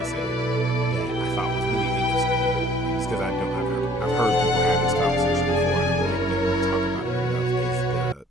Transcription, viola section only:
0.02 B4
0.55 A4
1.11 G4
2.12 B4
2.60 E4
3.08 F#4
3.56 G4
4.03 A4
5.02 G#4
6.02 A#4
7.08 F#4

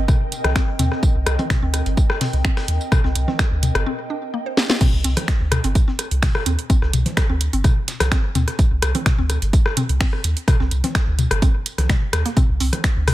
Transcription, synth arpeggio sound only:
0.56 C4
0.79 C4
1.39 C4
1.62 C4
2.21 C4
2.45 C4
3.04 C4
3.28 C4
3.86 C4
4.10 D4
4.34 A#3
4.46 C5
4.70 C4
4.81 C4
5.05 C4
5.64 C4
5.88 C4
6.46 C4
6.70 C4
7.30 C4
7.53 C4
8.12 C4
8.35 C4
8.95 C4
9.18 C4
9.77 C4
10.00 C4
10.60 C4
10.84 C4
11.42 C4
11.89 G3
12.26 A#3
12.37 C4
12.60 C4

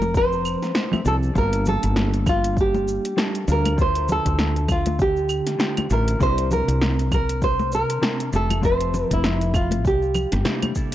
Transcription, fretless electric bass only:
Already playing: F1
1.06 C2
1.35 G1
1.84 G1
3.48 D2
4.26 D2
5.91 A1
6.20 C2
6.68 C2
8.33 F1
9.11 F1
9.84 C2
10.33 G1

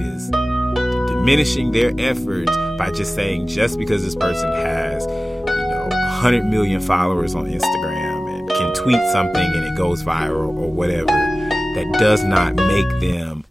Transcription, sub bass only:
0.30 B1
1.58 G#1
2.02 C#1
2.44 E1
3.73 E1
4.58 E1
5.44 E1
5.87 F#1
7.17 F#1
9.35 D#1
9.99 D#1
12.34 A#1
12.77 B1

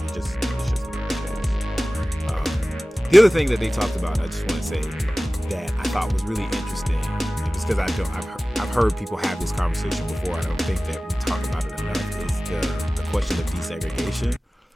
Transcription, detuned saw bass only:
0.25 B1
0.93 G#1
1.44 G#1
1.95 D#2
2.46 D#2
2.97 B1
3.47 A#1
4.15 G#1
4.66 D#2
5.17 D#2
5.68 B1
6.35 G#1
6.86 G#1
7.37 D#2
7.88 D#2
8.39 B1
9.41 G#1
9.57 G#1
10.08 D#2
10.59 D#2
11.10 B1
11.78 G#1
12.29 G#1
12.80 D#2
13.30 D#2
13.81 B1
14.32 A#1

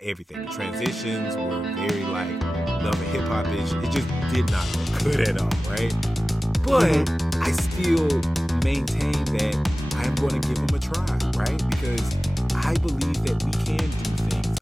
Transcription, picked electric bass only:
2.41 E2
2.54 E2
2.67 B1
2.80 E2
2.93 E2
3.06 E2
3.18 E2
3.32 E2
3.45 E2
3.58 E2
3.70 E2
3.83 E2
3.96 E2
4.09 E2
4.22 E2
4.35 E2
4.48 A1
4.61 A1
4.74 E2
4.87 A1
5.00 A1
5.13 A1
5.25 A1
5.38 A1
5.64 A1
5.77 A1
5.90 A1
6.03 A1
6.16 A1
6.29 A1
6.42 A1
6.55 E2
6.68 E2
6.81 B1
6.94 E2
7.07 E2
7.20 E2
7.32 E2
7.45 E2
7.58 E2
7.71 E2
7.84 E2
7.97 E2
8.10 E2
8.23 E2
8.36 E2
8.49 E2
8.62 D2
8.75 D2
8.88 A1
9.01 D2
9.14 D2
9.26 D2
9.39 D2
9.52 D2
9.78 D2
9.91 D2
10.04 D2
10.17 D2
10.30 D2
10.43 D2
10.56 D2
10.69 B1
10.82 B1
10.95 F#1
11.08 B1
11.20 B1
11.33 B1
11.46 B1
11.59 B1
11.85 B1
11.98 B1
12.11 F#1
12.24 F#1
12.37 B1
12.50 B1
12.63 B1
12.76 A1
12.89 A1
13.02 E2
13.14 A1
13.27 A1
13.40 A1
13.53 A1
13.66 A1
13.92 A1
14.05 A1
14.18 A1
14.31 A1
14.44 A1

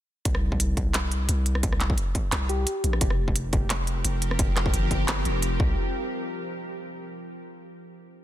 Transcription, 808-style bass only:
0.25 C2
1.29 C2
2.32 C2
2.84 A#1
3.01 F1
4.04 F1
4.74 G1
5.25 F1
5.60 C2

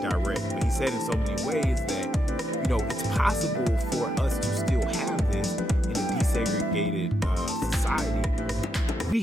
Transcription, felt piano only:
0.25 C4 G4 B4
0.75 C4 G4 A4
1.12 C4 G4 A4
1.52 C4 G4 B4
1.88 C4 G4 A4
2.28 C4 G4 B4
2.79 C4 G4 A4
3.16 B3 G4 A4
3.55 B3 G4 B4
3.92 B3 G4 A4
4.31 B3 G4 B4
4.82 B3 G4 A4
5.19 B3 G4 A4
5.58 B3 G4 B4
5.95 B3 G4 A4
6.34 B3 G4 B4
7.22 C4 G4 A4
7.62 C4 G4 B4
7.98 C4 G4 A4
8.38 C4 G4 B4
8.89 C4 G4 A4

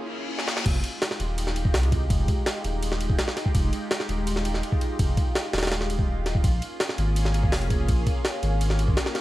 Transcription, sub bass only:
0.66 F1
1.20 D#1
1.74 C2
2.10 F1
2.64 D#1
3.55 F1
4.09 D#1
4.99 F1
5.54 D#1
6.08 D#1
6.44 A#1
6.98 G#1
7.52 F1
7.89 A#1
8.43 G#1

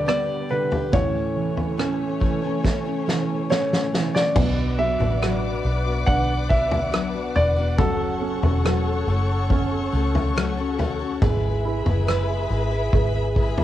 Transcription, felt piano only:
Already playing: G2 D3 B3 D4
0.07 B3
0.51 D3
0.92 A2
1.36 E3
1.79 C#4
2.21 E3
2.64 A3
3.07 E3
3.50 A3 C#5
3.93 E3
4.36 B2
4.79 F#3
5.22 F#4
6.08 D4
7.79 F#3
8.21 C#4
8.65 F#4
9.50 C#4
11.22 G#3
11.65 E4
12.08 B4
12.93 G#4

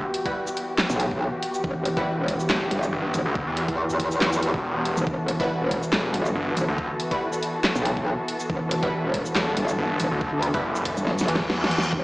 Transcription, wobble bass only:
0.90 B1
1.64 E1
2.07 E1
2.71 G1
3.14 E1
3.68 E2
3.90 E2
4.97 E1
5.07 E1
5.50 E1
6.14 G1
6.57 E1
7.76 B1
8.50 E1
8.93 E1
9.57 G1
10.00 E1
10.33 D2
10.97 G1
11.93 E1

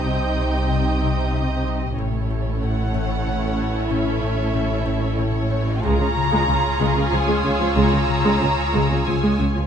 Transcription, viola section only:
Already playing: C4 D#4
1.97 C#4 E4
5.84 G#3 F4
6.00 C#3
6.32 G#3
6.48 C#3
6.80 G#3
6.96 C#3
7.11 F3
7.27 G#3
7.43 C#3
7.59 F3
7.75 G#3
7.92 C#3
8.24 G#3
8.40 C#3
8.73 G#3
8.90 C#3
9.06 F3
9.23 G#3
9.39 C#3
9.55 F3

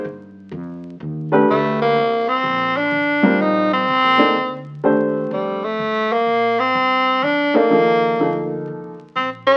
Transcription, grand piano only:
1.32 A3 D4 G4 B4
3.23 G3 C4 F4 A#4
4.18 A#3 D#4 A4 D5
4.84 A3 D4 G4 C5
7.54 A#3 D#4 A4 D5
7.70 F3 A#3 D#4 A4
8.19 F3 A#3 D#4 A4

